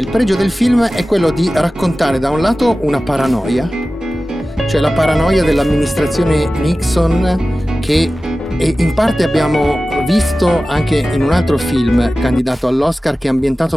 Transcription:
0.01 A2 E3
0.06 A2 C#3 E3 A3 B3 C#4 G#4
0.11 G#4
0.33 A2 C#3 E3 A3 C#4 G#4
0.62 A2 C#3 E3 A3 C#4 G#4
0.90 A2 C#3 E3 A3 C#4 G#4
1.18 F#2 C#3 E3 F#3 A3 C#4 E4 F#4 G#4
1.46 F#2 C#3 E3 A3 C#4 F#4
1.75 F#2 C#3 E3 A3 C#4 F#4
2.03 F#2 C#3 E3 A3 C#4 F#4
2.26 B2 F#3
2.32 B2 F#3 A3 C#4 D#4 F#4
2.37 A4
2.59 B2 F#3 A3 D#4 F#4
2.88 B2 F#3 A3 D#4 F#4
3.16 B2 F#3 A3 D#4 F#4
3.43 E2 E3 B3 D4 F#4 G#4
3.72 E3 B3 D4 G#4
3.90 E3 C#4 E4
4.01 E3 B3 D4 G#4
4.19 B4
4.29 E3 B3 D4 G#4 C#5
4.39 D5
4.48 E5
4.57 A1 C#3 E3 A3 C#4 G#4 C#5
4.76 C#5
4.86 C#3 E3 A3 C#4 G#4 E5
5.02 A3 C#4 E4 G#4 A4 F#5
5.13 E1 C#3 E3 A3 C#4 G#4 E5
5.33 C#5
5.41 C#3 E3 A3 C#4 G#4 B4
5.61 C#5
5.70 F#1 C#3 E3 A3 C#4 F#4
5.97 C#3 E3 A3 C#4 F#4 A4 C#5
6.14 A3 C#4 E4 F#4 G4 A4 B4
6.26 C#2 C#3 E3 A3 C#4 F#4 A4
6.42 A3 C#4 E4 F#4 A4
6.54 C#3 E3 A3 C#4 F#4
6.81 B1 B2 F#3 A3 D#4 F#4
7.09 B2 F#3 A3 B3 D#4 F#4 A4
7.38 F#1 B2 F#3 A3 D#4 F#4
7.67 B2 F#3 A3 D#4 F#4
7.94 E2 E3 B3 D4 G#4
8.23 E3 B3 D4 G#4
8.39 G#3 B3 D4 E4 G#4
8.50 B1 E3 B3 D4 G#4
8.79 E3 B3 D4 G#4
9.07 A1 C#3 E3 A3 C#4 F#4 C#5
9.24 C#5
9.35 C#3 E3 A3 C#4 F#4 E5
9.51 A3 C#4 E4 F#4 A4 F#5
9.63 E2 C#3 E3 A3 C#4 F#4 F#5
9.91 C#3 E3 A3 C#4 F#4 F#5
10.09 D5
10.18 D2 D3 F#3 A3 C#4 F#4
10.47 D3 F#3 A3 C#4 F#4 F#5
10.65 A5
10.75 A1 D3 F#3 A3 C#4 F#4 F#5
10.92 E5
11.03 D3 F#3 A3 C#4 F#4 D#5
11.20 B3 D4 E4 G#4 B4 D5
11.31 E2 E3 B3 D4 G#4 E5
11.48 C#5
11.59 E3 B3 D4 G#4 B4
11.76 F#4
11.87 B1 E3 B3 D4 G#4 B4
12.05 F#4
12.16 E3 B3 D4 E4 G#4
12.32 A3 C#4 F#4 A4 C#5

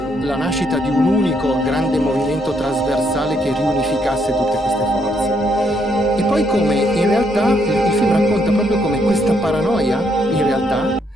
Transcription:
Already playing: G#3 C4 A#4 C5 G5 A#5
0.21 D#5
3.97 G#3
4.22 G#4
5.10 A#4
9.29 C4
10.34 D#5
10.84 A#5

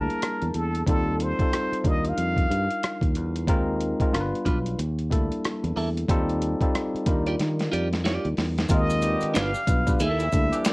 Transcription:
Already playing: G3 A#3 D4 E4 G#4 A#4 A5
0.10 closed hi-hat
0.22 cross-stick, closed hi-hat
0.42 E2, closed hi-hat
0.54 E2 A4, closed hi-hat
0.75 closed hi-hat
0.86 D#2 G3 C4 D#4 F4 A4, kick, closed hi-hat
1.20 C5, closed hi-hat
1.39 G3 C4 D#4 F4 A4, kick, closed hi-hat
1.53 cross-stick, closed hi-hat
1.72 muted fingered electric bass stroke, closed hi-hat
1.84 D#2 G3 D4 D#4 F4 A#4 D#5, kick, closed hi-hat
2.05 closed hi-hat
2.09 F5
2.18 F2, closed hi-hat
2.37 kick, closed hi-hat
2.50 G2, closed hi-hat
2.71 closed hi-hat
2.83 cross-stick, closed hi-hat
3.01 D#2, kick, closed hi-hat
3.15 E2, closed hi-hat
3.36 closed hi-hat
3.47 D#2 G#3 C4 D#4 F4 A#4, kick, closed hi-hat
3.81 closed hi-hat
4.00 G#3 C4 D#4 F4 A#4, muted fingered electric bass stroke, kick, closed hi-hat
4.12 G1 G3 B3 D4 F4 A#4, cross-stick, closed hi-hat
4.21 B4
4.34 muted fingered electric bass stroke, closed hi-hat
4.45 B1 D4 F4 B4, kick, cross-stick, closed hi-hat
4.66 closed hi-hat
4.79 D#2, closed hi-hat
4.99 closed hi-hat
5.10 D2 G3 A#3 D4 E4 A4, kick, closed hi-hat
5.32 closed hi-hat
5.44 cross-stick, closed hi-hat
5.64 E2, closed hi-hat
5.76 E2 A#3 E4 A4, open hi-hat
5.97 closed hi-hat
6.08 D#2 G3 C4 D#4 F4 A4, kick, closed hi-hat
6.29 closed hi-hat
6.42 closed hi-hat
6.61 G3 C4 D#4 F4 A4, muted fingered electric bass stroke, kick, closed hi-hat
6.75 cross-stick, closed hi-hat
6.95 muted fingered electric bass stroke, closed hi-hat
7.06 D#2 G3 D4 D#4 F4 A#4, kick, closed hi-hat
7.26 F4 G4 D5, closed hi-hat
7.39 D#3, muted clean electric guitar stroke, snare, closed hi-hat
7.59 snare, closed hi-hat
7.72 F2 F4 G4 D5, closed hi-hat
7.93 snare, closed hi-hat
8.04 F4 G4 D5, snare, closed hi-hat
8.25 D#2, closed hi-hat
8.37 E2, snare, open hi-hat
8.58 snare, closed hi-hat
8.69 D#2 D#3 G#3 C4 F4 A#4, kick, closed hi-hat, maracas
8.73 D#5
8.90 closed hi-hat, maracas
9.01 D3 G3 B3 G4, closed hi-hat, maracas
9.21 muted fingered electric bass stroke, closed hi-hat, maracas
9.34 G1 D4 F4 B4, finger snap, snare, closed hi-hat, maracas
9.38 F5
9.54 muted fingered electric bass stroke, maracas
9.67 B1 G3 B3 D4 F4 B4, kick, closed hi-hat, maracas
9.87 G3 B3 D4 F4 B4, kick, closed hi-hat, maracas
10.00 D#2 A#3 E4 A4 E5, closed hi-hat, maracas
10.19 A#2 E3 A3 E4, closed hi-hat, maracas
10.32 D2 G3 A#3 D4 E4 A4, kick, closed hi-hat, maracas
10.52 E3 G3 D4 G4, closed hi-hat, maracas
10.65 D5, finger snap, snare, closed hi-hat, maracas

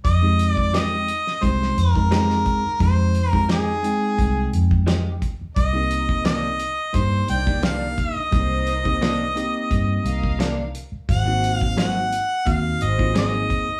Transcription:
0.05 F2 D#5, kick, closed hi-hat
0.22 G#3 C4 D#4 G4
0.39 closed hi-hat
0.50 D5
0.57 kick
0.74 F3 G#3 D#4 G4 D#5, snare, closed hi-hat
1.08 closed hi-hat
1.27 snare
1.41 C2 G#3 C4 D#4 G4 C5, kick, closed hi-hat
1.62 snare
1.77 F2 A#4, closed hi-hat
1.94 G#3 C4 D#4 A#4, kick
2.11 F3 G#3 C4 D#4 G4 G#4 A#4, snare, closed hi-hat
2.30 snare
2.46 kick, closed hi-hat
2.65 muted fingered electric bass stroke
2.79 F2 G#3 C4 D#4 G4 C5, kick, closed hi-hat
3.15 closed hi-hat
3.30 G#3 C4 D#4 G4 A#4, kick
3.49 F3 G#3 D#4 G4 G#4, snare, closed hi-hat
3.83 G#3 C4 D#4 G5, closed hi-hat
4.18 C2, kick, closed hi-hat
4.53 F2, closed hi-hat
4.71 kick
4.87 F3 G#3 D#4 G4, snare, closed hi-hat
5.22 kick, closed hi-hat
5.41 muted fingered electric bass stroke
5.55 C2 A#4 D#5, kick, closed hi-hat
5.73 A#3 C4 D#4 G4
5.91 closed hi-hat
6.09 kick
6.25 C3 D#3 A#3 D4 D#5, snare, closed hi-hat
6.60 closed hi-hat
6.93 G2 A#3 D4 D#4 G4 C5, kick, closed hi-hat
7.27 C2 D#4 A#4 D5 G5, closed hi-hat
7.46 A#3 D4 D#4 G4, kick
7.62 C3 D#3 A#3 D4 D#4 G4 F5, snare, closed hi-hat
7.98 D#5, kick, closed hi-hat
8.16 muted fingered electric bass stroke
8.31 C2 A#3 C4 D#4 G4 A#4 C5, kick, closed hi-hat
8.67 closed hi-hat
8.84 A#3 C4 D#4 G4, kick
9.01 C3 D#3 A#3 D4, snare, closed hi-hat
9.35 A#3 C4 D#4 G4, closed hi-hat
9.71 G2, kick, closed hi-hat
10.04 C2 A#4 F5, closed hi-hat
10.23 kick
10.39 C3 D#3 A#3 D4, snare, closed hi-hat
10.75 closed hi-hat
10.92 muted fingered electric bass stroke
11.09 G#1 F#4 G#4 C5 F#5, kick, closed hi-hat
11.26 A#3 C4 D#4 F#4
11.44 closed hi-hat
11.56 F5
11.61 kick
11.77 G#2 F#3 C4 D#4 F#5, snare, closed hi-hat
12.13 closed hi-hat
12.45 D#2 A#3 C4 D#4 F#4 F5, kick, closed hi-hat
12.80 G#1 F#4 G#4 C5 D#5, closed hi-hat
12.98 A#3 C4 D#4 F4, kick
13.14 G#2 F#3 A#3 C4 D#4 G#4 D#5, snare, closed hi-hat
13.50 kick, closed hi-hat
13.68 muted fingered electric bass stroke

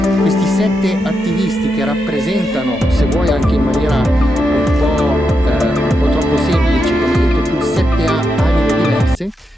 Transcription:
Already playing: A2 G3 A3 C4 E4 G4 A4, riser
0.03 G4 D5, closed hi-hat
0.18 A4
0.34 G3
0.67 G3
0.97 A3
1.58 A3
2.51 C4
2.81 D2 D3 F3 C4 D4 C5 E5, kick, closed hi-hat, impact
2.97 D4 D5
3.12 F4, closed hi-hat
3.27 A4 D5, closed hi-hat
3.43 A3 C4 D6, kick, closed hi-hat
3.58 D4
3.73 A4 D5, closed hi-hat
3.89 A4, closed hi-hat, mid tom
4.05 C4 D5, kick, closed hi-hat
4.20 D4 D6
4.36 D4 F4, closed hi-hat
4.52 A4 D5
4.67 C4, kick, closed hi-hat
4.83 D4 D5
4.98 F4 D6, closed hi-hat
5.13 A4
5.29 A3 C4 D5, kick, closed hi-hat
5.45 D4
5.60 F4 D5, closed hi-hat
5.76 A4 D6, closed hi-hat
5.90 C4, kick, closed hi-hat
6.07 D4 D5
6.22 A4, closed hi-hat
6.38 A4 D5, closed hi-hat
6.51 C4 E4 D6, kick, closed hi-hat
6.69 D4
6.83 F4 D5, closed hi-hat
7.00 A4
7.14 C4 D5, kick, closed hi-hat
7.29 D4 D6
7.45 F4, closed hi-hat
7.61 A4 D5
7.76 A2 A3 C4 A4 C5 G5, kick, closed hi-hat
7.92 E4 D5
8.07 G4 D6, closed hi-hat
8.23 A4, closed hi-hat
8.38 C4 D4 D5, kick, closed hi-hat
8.55 E4
8.69 A4 D5, closed hi-hat
8.84 A4 D6, closed hi-hat, mid tom
8.99 C4, kick, closed hi-hat

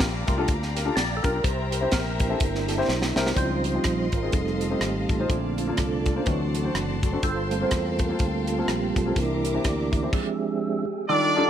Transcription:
Already playing: G2 D5 F5 G5 A#5
0.00 A#1, kick, snare
0.27 C2 A3 A#3 F4 G4 A#4, kick, closed hi-hat
0.38 D4 F4 G4 A4
0.48 D2, kick, closed hi-hat
0.62 snare
0.75 G4 A#4, snare, closed hi-hat
0.85 D4 F4 G4 A4
0.96 A#1 D5, snare, closed hi-hat
1.17 A4
1.23 B1 D4 F4 G4 A#4, kick, closed hi-hat
1.44 C2 C3 C5 E5, kick, closed hi-hat
1.71 G4 A#4, closed hi-hat
1.81 C4 E4 G4 C5
1.92 A#1 A#4, kick, snare, closed hi-hat
2.18 A#3 D4 E4 G4 A#4, kick, closed hi-hat
2.29 C4 E4 G4 A4
2.40 G1, kick, closed hi-hat
2.55 snare
2.67 G4 A4, snare, closed hi-hat
2.78 C4 E4 G4 C5
2.88 B1, snare
3.02 snare
3.16 C2 C4 E4 G4 A#4, snare
3.26 snare
3.36 C#2 C#3 F3 G3 C4 D#4 F4 C5 D#5 F5 G5 C6, kick, closed hi-hat
3.64 F4 G4, closed hi-hat
3.74 C4 D#4 F4 G4
3.84 A#1, kick, cross-stick, closed hi-hat
4.12 G#1 F4 A#4, kick, closed hi-hat
4.22 C4 D#4 F4 G#4
4.32 F1 G3 A3 C4 D#4 A4 A5, kick, closed hi-hat
4.47 cross-stick
4.61 F4 A4, closed hi-hat
4.71 C4 D#4 F4 G4
4.81 G#1 C4 D#4 G4, cross-stick, closed hi-hat
5.09 A1 F4 A4, kick, closed hi-hat
5.19 C4 D#4 F4 C5
5.29 A#1 A#2 D3 A3 C4 D4 F4 D5, kick, closed hi-hat
5.57 F4 A4, closed hi-hat
5.67 A#3 D4 F4 A4
5.77 C2 D4 F4 A4, kick, cross-stick, closed hi-hat
6.06 F4 A4, kick, closed hi-hat
6.15 A#3 D4 F4 C5
6.26 D2 D3 E3 F#3 A3 C4 F#4 F#5 C6, kick, closed hi-hat
6.54 F#4 A4, cross-stick, closed hi-hat
6.64 C4 D4 F#4 C5
6.75 F#1, cross-stick, closed hi-hat
7.02 F#4 A4, kick, closed hi-hat
7.12 C4 D4 F#4 A4
7.23 G1 G2 F4 A4 C5 F5 G5, kick, closed hi-hat
7.51 G3 A3 A#3 C4 F4 A4, closed hi-hat
7.61 A#3 C4 F4 C5
7.71 E2, kick, cross-stick, closed hi-hat
7.99 F4 A#4 C5, kick, closed hi-hat
8.09 A#3 C4 F4 A4
8.19 D2 C4 F4 A4, kick, closed hi-hat
8.47 F4 A4, cross-stick, closed hi-hat
8.58 A#3 C4 F4 A4
8.68 A#1 A#3 C4 G4, cross-stick, closed hi-hat
8.96 B1 F4 A4, kick, closed hi-hat
9.06 A#3 C4 F4 A4
9.15 C2 C3 E3 A#3 D4 E4 A#4 E5 A#5 D6, kick, closed hi-hat
9.44 E4 A#4, closed hi-hat
9.54 C4 D4 E4 G4
9.64 D2 G4 A#4 D5, kick, cross-stick, closed hi-hat
9.92 E4 A#4, kick, closed hi-hat
10.03 C4 D4 E4 G4
10.13 F3 G#3 C4 D4 G4 G#4 E5, kick, crash
11.08 D#3 G3 D4 D#4 F4 G4 A4 D5
11.36 D4 D#4 F4 G4 A4

